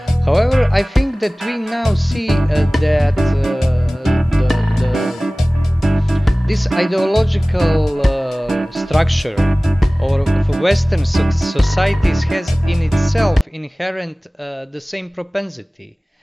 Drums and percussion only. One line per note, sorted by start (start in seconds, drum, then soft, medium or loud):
0.08 closed hi-hat medium
0.35 closed hi-hat medium
0.51 closed hi-hat medium
0.79 closed hi-hat medium
0.96 kick loud
0.96 cross-stick loud
0.96 closed hi-hat medium
1.23 closed hi-hat medium
1.41 closed hi-hat medium
1.67 closed hi-hat soft
1.85 closed hi-hat loud
2.11 closed hi-hat medium
2.29 closed hi-hat medium
2.55 closed hi-hat medium
2.74 cross-stick loud
2.74 closed hi-hat medium
3.00 closed hi-hat soft
3.18 closed hi-hat medium
3.44 closed hi-hat medium
3.62 closed hi-hat medium
3.89 closed hi-hat medium
4.05 closed hi-hat medium
4.33 closed hi-hat soft
4.50 cross-stick loud
4.50 closed hi-hat medium
4.77 closed hi-hat medium
4.95 open hi-hat medium
5.21 closed hi-hat soft
5.39 closed hi-hat medium
5.64 closed hi-hat medium
5.82 closed hi-hat medium
6.08 closed hi-hat medium
6.27 kick loud
6.27 cross-stick loud
6.27 closed hi-hat medium
6.53 closed hi-hat soft
6.72 closed hi-hat medium
6.98 closed hi-hat medium
7.16 closed hi-hat medium
7.43 closed hi-hat medium
7.60 closed hi-hat medium
7.87 closed hi-hat soft
8.04 kick loud
8.04 cross-stick loud
8.04 closed hi-hat medium
8.31 closed hi-hat medium
8.49 closed hi-hat medium
8.76 closed hi-hat soft
8.93 closed hi-hat loud
9.20 closed hi-hat medium
9.38 closed hi-hat medium
9.63 closed hi-hat soft
9.82 kick medium
9.82 cross-stick loud
9.82 closed hi-hat medium
10.09 closed hi-hat soft
10.26 closed hi-hat medium
10.53 closed hi-hat medium
10.71 closed hi-hat medium
10.98 closed hi-hat soft
11.15 closed hi-hat medium
11.42 closed hi-hat medium
11.59 kick loud
11.59 cross-stick loud
11.59 closed hi-hat medium
11.86 closed hi-hat medium
12.03 kick medium
12.03 closed hi-hat medium
12.30 closed hi-hat soft
12.48 closed hi-hat loud
12.74 closed hi-hat medium
12.92 closed hi-hat medium
13.18 closed hi-hat soft
13.36 kick loud
13.36 cross-stick loud
13.36 closed hi-hat medium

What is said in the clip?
However, I think that we now see uh, that uh, the, the, this ideological uh, structure or of Western societies has in itself inherent the same propensity